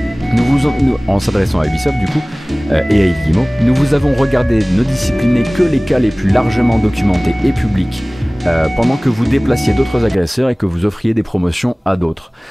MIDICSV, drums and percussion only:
0, 0, Header, 1, 2, 480
1, 0, Start_track
1, 0, Key_signature, 2, "minor"
1, 0, Tempo, 845070
1, 1653, Time_signature, 4, 2, 24, 8
1, 5762, End_track
2, 0, Start_track
2, 0, Title_t, "Drums"
2, 116, Note_on_c, 9, 38, 44
2, 173, Note_off_c, 9, 38, 0
2, 210, Note_on_c, 9, 51, 80
2, 220, Note_on_c, 9, 38, 104
2, 267, Note_off_c, 9, 51, 0
2, 277, Note_off_c, 9, 38, 0
2, 356, Note_on_c, 9, 38, 46
2, 413, Note_off_c, 9, 38, 0
2, 451, Note_on_c, 9, 51, 66
2, 453, Note_on_c, 9, 36, 88
2, 508, Note_off_c, 9, 51, 0
2, 509, Note_off_c, 9, 36, 0
2, 690, Note_on_c, 9, 51, 87
2, 747, Note_off_c, 9, 51, 0
2, 828, Note_on_c, 9, 36, 90
2, 885, Note_off_c, 9, 36, 0
2, 931, Note_on_c, 9, 51, 64
2, 988, Note_off_c, 9, 51, 0
2, 1069, Note_on_c, 9, 51, 41
2, 1126, Note_off_c, 9, 51, 0
2, 1173, Note_on_c, 9, 51, 76
2, 1182, Note_on_c, 9, 38, 98
2, 1229, Note_off_c, 9, 51, 0
2, 1239, Note_off_c, 9, 38, 0
2, 1319, Note_on_c, 9, 38, 45
2, 1375, Note_off_c, 9, 38, 0
2, 1414, Note_on_c, 9, 51, 66
2, 1471, Note_off_c, 9, 51, 0
2, 1651, Note_on_c, 9, 51, 77
2, 1653, Note_on_c, 9, 36, 104
2, 1708, Note_off_c, 9, 51, 0
2, 1710, Note_off_c, 9, 36, 0
2, 1893, Note_on_c, 9, 51, 65
2, 1903, Note_on_c, 9, 38, 48
2, 1950, Note_off_c, 9, 51, 0
2, 1960, Note_off_c, 9, 38, 0
2, 2038, Note_on_c, 9, 38, 35
2, 2095, Note_off_c, 9, 38, 0
2, 2133, Note_on_c, 9, 51, 78
2, 2142, Note_on_c, 9, 38, 110
2, 2189, Note_off_c, 9, 51, 0
2, 2199, Note_off_c, 9, 38, 0
2, 2269, Note_on_c, 9, 36, 80
2, 2326, Note_off_c, 9, 36, 0
2, 2374, Note_on_c, 9, 51, 62
2, 2431, Note_off_c, 9, 51, 0
2, 2510, Note_on_c, 9, 36, 86
2, 2567, Note_off_c, 9, 36, 0
2, 2615, Note_on_c, 9, 51, 82
2, 2672, Note_off_c, 9, 51, 0
2, 2759, Note_on_c, 9, 38, 45
2, 2816, Note_off_c, 9, 38, 0
2, 2855, Note_on_c, 9, 36, 80
2, 2856, Note_on_c, 9, 51, 62
2, 2911, Note_off_c, 9, 36, 0
2, 2913, Note_off_c, 9, 51, 0
2, 3095, Note_on_c, 9, 46, 71
2, 3105, Note_on_c, 9, 38, 105
2, 3152, Note_off_c, 9, 46, 0
2, 3161, Note_off_c, 9, 38, 0
2, 3336, Note_on_c, 9, 51, 69
2, 3392, Note_off_c, 9, 51, 0
2, 3470, Note_on_c, 9, 51, 42
2, 3527, Note_off_c, 9, 51, 0
2, 3574, Note_on_c, 9, 51, 76
2, 3575, Note_on_c, 9, 36, 99
2, 3631, Note_off_c, 9, 51, 0
2, 3632, Note_off_c, 9, 36, 0
2, 3815, Note_on_c, 9, 36, 94
2, 3816, Note_on_c, 9, 51, 62
2, 3871, Note_off_c, 9, 36, 0
2, 3873, Note_off_c, 9, 51, 0
2, 3961, Note_on_c, 9, 38, 47
2, 4018, Note_off_c, 9, 38, 0
2, 4055, Note_on_c, 9, 51, 81
2, 4064, Note_on_c, 9, 38, 111
2, 4111, Note_off_c, 9, 51, 0
2, 4121, Note_off_c, 9, 38, 0
2, 4199, Note_on_c, 9, 38, 47
2, 4256, Note_off_c, 9, 38, 0
2, 4293, Note_on_c, 9, 51, 62
2, 4294, Note_on_c, 9, 36, 91
2, 4350, Note_off_c, 9, 36, 0
2, 4350, Note_off_c, 9, 51, 0
2, 4531, Note_on_c, 9, 51, 84
2, 4588, Note_off_c, 9, 51, 0
2, 4668, Note_on_c, 9, 36, 92
2, 4725, Note_off_c, 9, 36, 0
2, 4773, Note_on_c, 9, 51, 63
2, 4829, Note_off_c, 9, 51, 0
2, 4910, Note_on_c, 9, 51, 42
2, 4966, Note_off_c, 9, 51, 0
2, 5013, Note_on_c, 9, 51, 82
2, 5022, Note_on_c, 9, 38, 106
2, 5069, Note_off_c, 9, 51, 0
2, 5079, Note_off_c, 9, 38, 0
2, 5158, Note_on_c, 9, 38, 46
2, 5215, Note_off_c, 9, 38, 0
2, 5256, Note_on_c, 9, 51, 61
2, 5312, Note_off_c, 9, 51, 0
2, 5492, Note_on_c, 9, 36, 101
2, 5492, Note_on_c, 9, 51, 80
2, 5549, Note_off_c, 9, 36, 0
2, 5549, Note_off_c, 9, 51, 0
2, 5736, Note_on_c, 9, 51, 67
2, 5745, Note_on_c, 9, 38, 45
2, 5762, Note_off_c, 9, 38, 0
2, 5762, Note_off_c, 9, 51, 0
2, 5762, End_track
0, 0, End_of_file